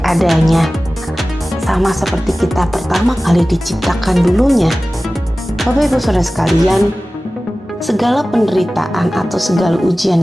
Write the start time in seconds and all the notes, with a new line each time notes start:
0.08 C#4, open hi-hat
0.19 C#2, closed hi-hat, high conga
0.30 A#3, kick, clap, closed hi-hat
0.41 F#3, closed hi-hat, high conga
0.52 D#2, open hi-hat
0.63 D#2 D#4, closed hi-hat
0.74 C#4, kick, closed hi-hat
0.85 D#2, closed hi-hat
0.96 A#3, open hi-hat
1.07 D#2, closed hi-hat
1.18 F#3, kick, clap, closed hi-hat
1.29 D#4, closed hi-hat
1.41 D#2, open hi-hat
1.51 D#2 C#4, high conga
1.63 A#3, kick, closed hi-hat
1.74 D#2, closed hi-hat
1.85 F#3, open hi-hat
1.96 C#2, closed hi-hat
2.07 D#4, kick, clap, closed hi-hat
2.18 C#4, closed hi-hat, high conga
2.29 D#2, open hi-hat
2.40 D#2 A#3, closed hi-hat
2.51 F#3, kick, closed hi-hat
2.62 D#2, closed hi-hat
2.73 D#4, open hi-hat
2.84 D#2, closed hi-hat
2.95 C#4, kick, clap, closed hi-hat
3.06 A#3, closed hi-hat
3.17 D#2, open hi-hat, high conga
3.28 D#2 F#3, closed hi-hat
3.39 A#4, kick, closed hi-hat
3.50 A#1, closed hi-hat
3.61 E4, open hi-hat
3.72 G#1, closed hi-hat, high conga
3.83 C#4, kick, clap, closed hi-hat
3.94 A#3, closed hi-hat, high conga
4.05 A#1, open hi-hat
4.16 A#1 A#4, closed hi-hat
4.27 E4, kick, closed hi-hat
4.38 A#1, closed hi-hat
4.49 C#4, open hi-hat
4.60 A#1, closed hi-hat
4.71 A#3, kick, clap, closed hi-hat
4.82 A#4, closed hi-hat
4.93 A#1, open hi-hat
5.04 A#1 E4, high conga
5.15 C#4, kick, closed hi-hat
5.27 A#1, closed hi-hat
5.38 A#3, open hi-hat
5.49 G#1, closed hi-hat, high conga
5.60 A#4, kick, clap, closed hi-hat
5.71 E4, closed hi-hat, high conga
5.82 A#1, open hi-hat
5.93 A#1 C#4, closed hi-hat
6.04 A#3, kick, closed hi-hat
6.15 A#1, closed hi-hat
6.26 A#4, open hi-hat
6.37 A#1, closed hi-hat
6.48 E4, kick, clap, closed hi-hat
6.59 C#4, closed hi-hat
6.70 A#2, open hi-hat, high conga
6.81 A#1 A#3, closed hi-hat, high conga
6.92 G#2 D#3 B3 G#4 D#5
7.14 D#4
7.25 high conga
7.36 B3
7.47 G#3, high conga
7.69 G#4
7.80 D#4
8.03 B3
8.24 G#3
8.35 G#4
8.57 D#4, high conga
8.69 B3
8.91 G#3
9.13 G#4
9.24 D#4, high conga
9.46 B3
9.57 G#3
9.79 G#4